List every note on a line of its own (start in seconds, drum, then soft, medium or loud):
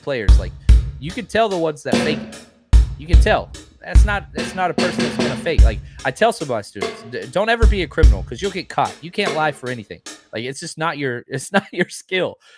0.28 kick medium
0.28 closed hi-hat medium
0.69 kick loud
0.69 closed hi-hat medium
1.10 closed hi-hat medium
1.51 closed hi-hat medium
1.92 snare loud
1.92 closed hi-hat medium
2.32 closed hi-hat soft
2.73 kick medium
2.73 closed hi-hat medium
3.13 kick loud
3.13 closed hi-hat medium
3.54 closed hi-hat medium
3.95 kick medium
3.95 closed hi-hat medium
4.37 snare medium
4.78 snare medium
4.99 snare medium
5.19 snare medium
5.59 kick medium
5.59 closed hi-hat medium
5.99 closed hi-hat soft
6.40 closed hi-hat medium
6.81 cross-stick medium
6.81 closed hi-hat medium
7.22 closed hi-hat soft
7.62 kick medium
7.62 closed hi-hat medium
8.03 kick medium
8.03 closed hi-hat medium
8.44 closed hi-hat soft
8.85 cross-stick soft
8.85 closed hi-hat medium
9.26 cross-stick medium
9.26 closed hi-hat medium
9.66 closed hi-hat soft
10.06 closed hi-hat medium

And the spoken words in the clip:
Players like you could tell the ones that fake it. You can tell that's not that's not a person that's going to fake. Like I tell some of my students, don't ever be a criminal because you'll get caught. You can't lie for anything. Like it's just not your it's not your skill.